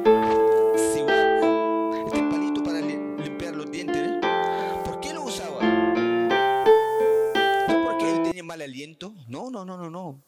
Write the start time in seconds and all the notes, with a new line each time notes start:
Already playing: G3
0.05 A2 A4
0.40 E4
0.74 E4
1.08 G4
1.42 E4
2.11 D2 D4
2.82 G3
3.18 G3
3.88 F4
4.22 F2 G4
4.59 G3
5.27 G3
5.60 A2 F4
5.95 A#2 F4
6.29 C3 G4
6.66 A4
7.00 C4
7.35 G4
7.69 E4
8.02 E3